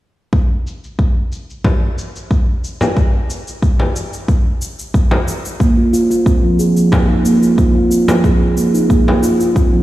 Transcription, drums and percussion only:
0.33 kick medium
0.33 shaker soft
0.67 shaker medium
0.84 shaker soft
0.99 kick medium
0.99 shaker soft
1.32 shaker medium
1.50 shaker soft
1.64 kick medium
1.64 frame drum medium
1.64 shaker soft
1.98 shaker medium
2.16 shaker soft
2.31 kick medium
2.31 shaker soft
2.64 shaker medium
2.81 frame drum medium
2.81 shaker soft
2.97 kick loud
2.97 shaker soft
3.30 shaker medium
3.48 shaker soft
3.62 kick medium
3.62 shaker soft
3.80 frame drum medium
3.96 shaker medium
4.13 shaker soft
4.28 kick medium
4.28 shaker soft
4.62 shaker medium
4.79 shaker soft
4.94 kick loud
4.94 shaker soft
5.11 frame drum medium
5.28 shaker medium
5.45 shaker soft
5.60 kick loud
5.60 shaker soft
5.94 shaker medium
6.11 shaker soft
6.26 kick loud
6.26 shaker soft
6.59 shaker medium
6.77 shaker soft
6.92 kick loud
6.92 frame drum loud
6.92 shaker soft
7.25 shaker medium
7.43 shaker soft
7.58 kick loud
7.58 shaker soft
7.91 shaker medium
8.08 frame drum medium
8.08 shaker soft
8.24 kick loud
8.24 shaker soft
8.57 shaker medium
8.75 shaker soft
8.90 kick medium
8.90 shaker soft
9.08 frame drum medium
9.23 shaker medium
9.40 shaker soft
9.56 kick loud
9.56 shaker soft

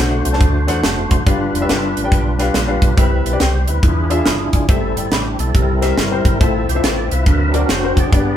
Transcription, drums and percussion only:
0.25 closed hi-hat medium
0.33 snare soft
0.41 kick loud
0.41 closed hi-hat medium
0.68 snare soft
0.68 closed hi-hat medium
0.84 snare loud
0.84 closed hi-hat medium
1.11 kick medium
1.11 closed hi-hat medium
1.27 kick loud
1.27 closed hi-hat medium
1.55 closed hi-hat medium
1.69 snare loud
1.69 closed hi-hat medium
1.97 closed hi-hat medium
2.12 kick loud
2.12 closed hi-hat medium
2.39 snare soft
2.39 closed hi-hat medium
2.54 snare loud
2.54 closed hi-hat medium
2.82 kick medium
2.82 closed hi-hat medium
2.98 kick loud
2.98 closed hi-hat medium
3.26 closed hi-hat medium
3.40 snare loud
3.40 closed hi-hat medium
3.68 closed hi-hat medium
3.83 kick loud
3.83 closed hi-hat medium
4.11 closed hi-hat medium
4.26 snare loud
4.26 closed hi-hat medium
4.53 kick medium
4.53 closed hi-hat medium
4.69 kick loud
4.69 closed hi-hat medium
4.97 closed hi-hat medium
5.12 snare loud
5.12 closed hi-hat medium
5.39 closed hi-hat medium
5.55 kick loud
5.55 closed hi-hat medium
5.82 snare soft
5.82 closed hi-hat medium
5.98 snare loud
5.98 closed hi-hat medium
6.25 kick medium
6.25 closed hi-hat medium
6.41 kick loud
6.41 closed hi-hat medium
6.69 closed hi-hat medium
6.84 snare loud
6.84 closed hi-hat medium
7.11 closed hi-hat medium
7.26 kick loud
7.26 closed hi-hat medium
7.54 closed hi-hat medium
7.69 snare loud
7.69 closed hi-hat medium
7.97 kick medium
7.97 closed hi-hat medium
8.13 kick loud
8.13 closed hi-hat medium

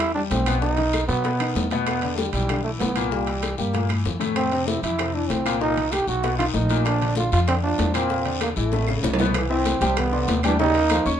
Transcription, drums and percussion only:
0.00 high bongo medium
0.00 high conga soft
0.00 high timbale medium
0.00 claves medium
0.16 high conga soft
0.31 high bongo medium
0.31 low bongo medium
0.31 high conga medium
0.31 high timbale medium
0.31 short guiro medium
0.46 high conga soft
0.46 high timbale medium
0.46 short guiro medium
0.46 claves medium
0.62 high bongo medium
0.62 high conga soft
0.62 long guiro medium
0.77 high bongo soft
0.77 high conga soft
0.77 high timbale medium
0.93 high bongo medium
0.93 high conga medium
0.93 high timbale medium
0.93 short guiro medium
0.93 claves medium
1.09 short guiro medium
1.24 high bongo medium
1.24 high conga soft
1.24 high timbale medium
1.24 long guiro medium
1.40 high bongo soft
1.40 high conga soft
1.40 high timbale medium
1.40 claves medium
1.55 high bongo medium
1.55 low bongo medium
1.55 high conga medium
1.55 low timbale medium
1.55 short guiro medium
1.71 high bongo soft
1.71 high conga medium
1.71 high timbale medium
1.71 short guiro medium
1.87 high bongo medium
1.87 high conga soft
1.87 high timbale medium
1.87 long guiro medium
1.87 claves medium
2.02 high conga soft
2.02 high timbale medium
2.18 high bongo medium
2.18 high conga medium
2.18 short guiro medium
2.33 high conga soft
2.33 high timbale medium
2.33 short guiro medium
2.49 high bongo medium
2.49 high conga soft
2.49 high timbale medium
2.49 long guiro medium
2.49 claves medium
2.64 high conga soft
2.80 high bongo medium
2.80 low bongo medium
2.80 high conga medium
2.80 high timbale medium
2.80 low timbale medium
2.80 short guiro medium
2.96 high conga soft
2.96 high timbale medium
2.96 short guiro medium
2.96 claves medium
3.11 high bongo medium
3.11 high conga soft
3.11 long guiro medium
3.27 high bongo soft
3.27 high conga soft
3.27 high timbale medium
3.42 high bongo medium
3.42 high conga medium
3.42 high timbale medium
3.42 short guiro medium
3.42 claves medium
3.58 high conga soft
3.58 short guiro medium
3.73 high bongo medium
3.73 high conga medium
3.73 high timbale medium
3.73 long guiro medium
3.89 high bongo soft
3.89 high conga medium
3.89 high timbale medium
3.89 claves medium
4.05 high bongo medium
4.05 low bongo medium
4.05 low conga medium
4.05 short guiro medium
4.20 high bongo soft
4.20 low conga medium
4.20 high timbale medium
4.20 short guiro medium
4.36 high bongo medium
4.36 high conga soft
4.36 high timbale medium
4.36 long guiro medium
4.36 claves medium
4.52 high conga soft
4.52 high timbale medium
4.68 high bongo medium
4.68 high conga loud
4.68 short guiro medium
4.83 high conga soft
4.83 high timbale medium
4.83 short guiro medium
4.99 high bongo medium
4.99 high conga soft
4.99 high timbale medium
4.99 long guiro medium
4.99 claves medium
5.15 high conga soft
5.30 high bongo medium
5.30 low bongo medium
5.30 high conga medium
5.30 high timbale medium
5.30 short guiro medium
5.46 high conga soft
5.46 high timbale medium
5.46 short guiro medium
5.46 claves medium
5.61 high bongo medium
5.61 high conga soft
5.61 long guiro medium
5.77 high bongo soft
5.77 high conga soft
5.77 high timbale medium
5.92 high bongo medium
5.92 high conga medium
5.92 high timbale medium
5.92 short guiro medium
5.92 claves medium
6.07 high conga soft
6.07 short guiro medium
6.23 high bongo medium
6.23 high conga soft
6.23 high timbale medium
6.23 long guiro medium
6.38 high bongo soft
6.38 high conga soft
6.38 high timbale medium
6.38 claves medium
6.54 high bongo medium
6.54 low bongo medium
6.54 high conga medium
6.54 short guiro medium
6.69 high bongo soft
6.69 high conga medium
6.69 high timbale medium
6.69 short guiro medium
6.85 high bongo medium
6.85 high conga soft
6.85 high timbale medium
6.85 long guiro medium
6.85 claves medium
7.00 high conga soft
7.00 high timbale medium
7.15 high bongo medium
7.15 high conga medium
7.15 short guiro medium
7.31 high conga soft
7.31 high timbale medium
7.31 short guiro medium
7.47 high bongo medium
7.47 high conga soft
7.47 high timbale medium
7.47 long guiro medium
7.47 claves medium
7.63 high conga soft
7.78 high bongo medium
7.78 low bongo medium
7.78 high conga medium
7.78 high timbale medium
7.78 low timbale medium
7.78 short guiro medium
7.94 high conga soft
7.94 high timbale medium
7.94 short guiro medium
7.94 claves medium
8.09 high bongo medium
8.09 high conga soft
8.09 long guiro medium
8.25 high bongo soft
8.25 high conga soft
8.25 high timbale medium
8.41 high bongo medium
8.41 high conga medium
8.41 high timbale medium
8.41 short guiro medium
8.41 claves medium
8.56 high conga soft
8.56 short guiro medium
8.72 high bongo medium
8.72 high conga soft
8.72 high timbale medium
8.72 long guiro medium
8.82 high timbale medium
8.88 high bongo medium
8.88 high conga soft
8.88 claves medium
9.03 low bongo medium
9.03 high conga medium
9.03 low timbale medium
9.03 short guiro medium
9.14 low timbale loud
9.19 low bongo medium
9.19 high conga medium
9.19 short guiro medium
9.25 low timbale medium
9.34 high bongo medium
9.34 high conga soft
9.34 high timbale medium
9.34 long guiro medium
9.34 claves medium
9.50 high bongo soft
9.50 high conga soft
9.65 high bongo medium
9.65 high conga loud
9.65 high timbale medium
9.65 short guiro medium
9.81 high conga medium
9.81 high timbale medium
9.81 short guiro medium
9.97 high bongo medium
9.97 high conga soft
9.97 low conga medium
9.97 high timbale medium
9.97 long guiro medium
9.97 claves medium
10.13 high bongo soft
10.13 high conga soft
10.28 high bongo medium
10.28 low bongo medium
10.28 high conga medium
10.28 high timbale medium
10.28 short guiro medium
10.43 high bongo soft
10.43 high conga medium
10.43 high timbale medium
10.43 short guiro medium
10.43 claves medium
10.59 high bongo medium
10.59 high conga soft
10.59 long guiro medium
10.75 high conga soft
10.75 high timbale medium
10.90 high bongo medium
10.90 high conga medium
10.90 high timbale medium
10.90 short guiro medium
10.90 claves medium
11.06 high bongo soft
11.06 high conga soft
11.06 short guiro medium

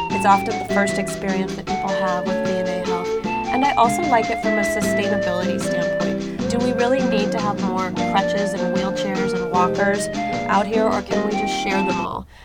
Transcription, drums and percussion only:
0.10 kick medium
0.10 snare soft
0.30 snare soft
0.50 cross-stick medium
0.50 snare soft
0.69 kick soft
0.69 snare soft
0.89 kick medium
0.89 snare soft
1.08 cross-stick medium
1.08 snare soft
1.28 snare soft
1.47 kick soft
1.47 snare soft
1.67 kick medium
1.67 cross-stick medium
1.67 snare soft
1.87 snare soft
2.06 snare soft
2.26 kick soft
2.26 snare soft
2.45 kick medium
2.45 cross-stick medium
2.45 snare soft
2.65 snare soft
2.85 cross-stick medium
2.85 snare soft
3.04 kick soft
3.04 snare soft
3.24 kick medium
3.24 snare soft
3.44 snare soft
3.63 cross-stick medium
3.63 snare soft
3.83 kick soft
3.83 snare soft
4.02 kick medium
4.02 snare soft
4.22 cross-stick medium
4.22 snare soft
4.42 snare soft
4.62 kick soft
4.62 snare soft
4.82 kick medium
4.82 cross-stick medium
4.82 snare soft
5.02 snare soft
5.21 snare soft
5.41 kick soft
5.41 snare soft
5.60 kick medium
5.60 cross-stick medium
5.60 snare soft
5.80 snare soft
6.00 cross-stick medium
6.00 snare soft
6.19 kick soft
6.19 snare soft
6.39 kick medium
6.39 snare soft
6.59 snare soft
6.79 cross-stick medium
6.79 snare soft
6.98 kick soft
6.98 snare soft
7.18 kick medium
7.18 snare soft
7.38 cross-stick medium
7.38 snare soft
7.58 snare soft
7.77 kick soft
7.77 snare soft
7.97 kick medium
7.97 cross-stick medium
7.97 snare soft
8.17 snare soft
8.36 snare soft
8.56 kick soft
8.56 snare soft
8.76 kick medium
8.76 cross-stick medium
8.76 snare soft
8.96 snare soft
9.15 cross-stick medium
9.15 snare soft
9.34 kick soft
9.34 snare soft
9.54 kick medium
9.54 snare soft
9.74 snare soft
9.94 cross-stick medium
9.94 snare soft
10.13 kick soft
10.13 snare soft
10.33 kick medium
10.33 snare soft
10.52 cross-stick medium
10.52 snare soft
10.72 snare soft
10.91 kick soft
10.91 snare soft
11.11 kick medium
11.11 cross-stick medium
11.11 snare soft
11.30 snare soft
11.50 snare soft
11.70 kick soft
11.70 snare soft
11.89 kick medium
11.89 cross-stick medium
11.89 snare soft

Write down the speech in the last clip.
It's often the first experience that people have with VNA Health. And I also like it from a sustainability standpoint. Do we really need to have more crutches and wheelchairs and walkers out here, or can we just share them all?